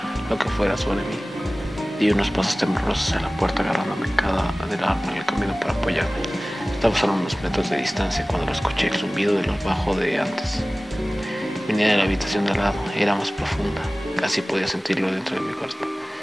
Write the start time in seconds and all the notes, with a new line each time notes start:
Already playing: F#5
0.13 A#1 F#3 A#3 D#4, closed hi-hat
0.47 G#1 C3 D#3 F#3 G#3 D#4 C5, kick, closed hi-hat
0.79 kick, closed hi-hat
0.96 C3 D#3 F#3 G#3 D#4
1.12 snare, closed hi-hat
1.43 C3 D#3 F#3 G#3 D#4, kick, closed hi-hat
1.64 G#1
1.76 C3 D#3 F#3 G#3 D#4 D#5, closed hi-hat
2.10 A#1 F#5, kick, closed hi-hat
2.43 snare, closed hi-hat
2.76 kick, closed hi-hat
2.94 D2
3.07 D#2 F#3 A#3 D#4 C#5, kick, closed hi-hat
3.40 kick, closed hi-hat
3.57 F#3 A#3 D#4
3.73 snare, closed hi-hat
4.06 kick, closed hi-hat
4.25 C#2
4.38 D#2 D#5, kick, closed hi-hat
4.71 F#5, closed hi-hat
4.89 kick
5.04 snare, closed hi-hat
5.35 A#1 F#3 A#3 D#4, closed hi-hat
5.68 G#1 C3 D#3 F#3 G#3 D#4 C5, kick, closed hi-hat
6.01 kick, closed hi-hat
6.18 C3 D#3 F#3 G#3 D#4
6.34 snare, closed hi-hat
6.65 C3 D#3 F#3 G#3 D#4, kick, closed hi-hat
6.86 G#1
6.98 C3 D#3 F#3 G#3 D#4 D#5, closed hi-hat
7.31 A#1 F#5, kick, closed hi-hat
7.64 snare, closed hi-hat
7.97 kick, closed hi-hat
8.16 D2
8.29 D#2 F#3 A#3 D#4 C#5, kick, closed hi-hat
8.62 kick, closed hi-hat
8.79 F#3 A#3 D#4
8.95 snare, closed hi-hat
9.14 closed hi-hat
9.28 closed hi-hat
9.45 C#2, kick
9.60 D#2 D#5, closed hi-hat
9.78 kick
9.92 F#5, closed hi-hat
10.25 snare, closed hi-hat
10.44 kick
10.57 A#1 F#3 A#3 D#4, kick, closed hi-hat
10.77 closed hi-hat
10.90 G#1 C3 D#3 F#3 G#3 D#4 C5, closed hi-hat
11.23 closed hi-hat
11.40 C3 D#3 F#3 G#3 D#4
11.56 snare, closed hi-hat
11.75 closed hi-hat
11.87 C3 D#3 F#3 G#3 D#4, closed hi-hat
12.06 G#1, kick
12.20 C3 D#3 F#3 G#3 D#4 D#5, closed hi-hat
12.53 A#1 F#5, kick, closed hi-hat
12.86 snare, closed hi-hat
13.20 closed hi-hat
13.38 D2, closed hi-hat
13.51 D#2 F#3 A#3 D#4 C#5, kick, closed hi-hat
13.84 kick, closed hi-hat
14.01 F#3 A#3 D#4
14.17 snare, closed hi-hat
14.36 closed hi-hat
14.50 closed hi-hat
14.67 kick